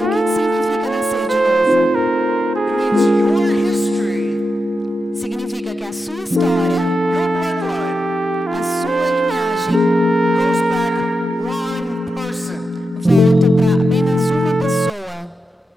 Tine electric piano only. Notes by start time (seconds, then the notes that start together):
Already playing: A3 D#4 F4 A4 F5 G#5
1.67 C4 D#4 F4 C5
2.92 G#3 C4 F4
2.98 C#4 A#4
6.31 F3 C4 D#4
6.36 A4
9.69 F3 A#3 C#4
9.74 G#4
13.05 C3 F3 A3
13.10 D#4 G4
13.18 A4